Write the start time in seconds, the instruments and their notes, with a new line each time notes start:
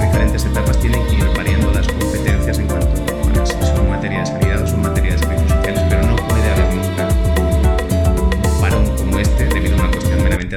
Already playing: string section C#3 F#3 A3 E4, synth stab F#4 A4 E5, fm electric piano A4 B4 D#5 E5 G#5
0.01 log drum bass E2, fm electric piano E5 A5, shaker
0.13 log drum bass C2, string section C3 G3 A#3 D#4, fm electric piano C3 C4 D#4 A#4 D5, synth stab D#4 A#4 C5, kick, low conga, shaker
0.28 shaker
0.40 shaker
0.54 synth stab D#4 A#4 C5, low bongo, shaker
0.66 kick, high bongo, shaker
0.81 log drum bass B1, shaker
0.93 synth stab D#4 A#4 C5, cross-stick, low bongo, shaker
1.09 log drum bass C2, shaker
1.20 synth stab D#4 A#4 C5, kick, low conga, shaker
1.35 cross-stick, shaker
1.47 log drum bass D2, fm electric piano C3 C4 D#4 A#4 D5, low conga, shaker
1.61 synth stab D#4 A#4 C5, kick, low bongo, shaker
1.74 kick, high bongo, shaker
1.89 cross-stick, shaker
2.01 log drum bass C2, synth stab D#4 A#4 C5, cross-stick, open hi-hat, shaker
2.16 shaker
2.27 log drum bass D2, fm electric piano D3 D4 F4 C5 E5, string section F3 A3 D4, synth stab F4 C5 D5, kick, low conga, shaker
2.42 shaker
2.55 shaker
2.69 synth stab F4 C5 D5, low bongo, shaker
2.81 kick, high bongo, shaker
2.96 log drum bass B1, shaker
3.08 synth stab F4 C5 D5, fm electric piano D5, cross-stick, low bongo, shaker
3.23 log drum bass A1, shaker
3.35 synth stab F4 C5 D5, fm electric piano F5, kick, low conga, shaker
3.50 cross-stick, shaker
3.61 log drum bass D2, fm electric piano D3 D4 F4 C5 E5 G5, low conga, shaker
3.76 synth stab F4 C5 D5, kick, low bongo, shaker
3.89 fm electric piano A5
4.16 fm electric piano C6
4.42 log drum bass E2, string section D3 G3 B3 E4, fm electric piano E3 D4 F#4 G4 E5, synth stab G4 D5 E5, kick, low conga, shaker
4.57 shaker
4.69 shaker
4.83 synth stab G4 D5 E5, low bongo, shaker
4.96 kick, high bongo, shaker
5.10 log drum bass D2, shaker
5.22 synth stab G4 D5 E5, cross-stick, low bongo, shaker
5.37 log drum bass D2, shaker
5.49 synth stab G4 D5 E5, kick, low conga, shaker
5.64 cross-stick, shaker
5.75 log drum bass E2, fm electric piano E3 D4 F#4 G4 E5, low conga, shaker
5.90 synth stab G4 D5 E5, kick, low bongo, shaker
6.03 fm electric piano F#5 B5, kick, high bongo, shaker
6.18 fm electric piano G5 C#6, cross-stick, shaker
6.30 log drum bass D2, synth stab G4 D5 E5, fm electric piano A5 D6, cross-stick, open hi-hat, shaker
6.44 fm electric piano F#5 B5, shaker
6.56 log drum bass F#2, string section C#3 F#3 A3, fm electric piano F#3 C#4 G#4 A4 D#5, synth stab F#4 A4 E5, kick, low conga, shaker
6.65 fm electric piano E5
6.71 shaker
6.83 shaker
6.98 synth stab F#4 A4 E5, low bongo, shaker
7.10 kick, high bongo, shaker
7.24 log drum bass D2, shaker
7.36 synth stab F#4 A4 E5, fm electric piano E5, cross-stick, low bongo, shaker
7.52 log drum bass C#2, shaker
7.64 synth stab F#4 A4 E5, fm electric piano F#5, kick, low conga, shaker
7.78 cross-stick, shaker
7.90 log drum bass E2, fm electric piano F#3 C#4 G#4 A4 E5, low conga, shaker
8.05 synth stab F#4 A4 E5, kick, low bongo, shaker
8.17 log drum bass C#2, fm electric piano B5, kick, high bongo, shaker
8.32 cross-stick, shaker
8.44 log drum bass D2, synth stab F#4 A4 E5, fm electric piano A5, cross-stick, open hi-hat, shaker
8.59 log drum bass E2, shaker
8.71 log drum bass C2, fm electric piano C3 C4 D#4 A#4 D5, string section C3 G3 A#3 D#4, synth stab D#4 A#4 C5, kick, low conga, shaker
8.85 shaker
8.98 shaker
9.12 synth stab D#4 A#4 C5, low bongo, shaker
9.24 kick, high bongo, shaker
9.39 log drum bass B1, shaker
9.51 synth stab D#4 A#4 C5, cross-stick, low bongo, shaker
9.66 log drum bass C2, shaker
9.78 synth stab D#4 A#4 C5, kick, low conga, shaker
9.93 cross-stick, shaker
10.04 log drum bass D2, fm electric piano C3 C4 D#4 A#4 C5, low conga, shaker
10.19 synth stab D#4 A#4 C5, kick, low bongo, shaker
10.31 fm electric piano D#5 A5, kick, high bongo, shaker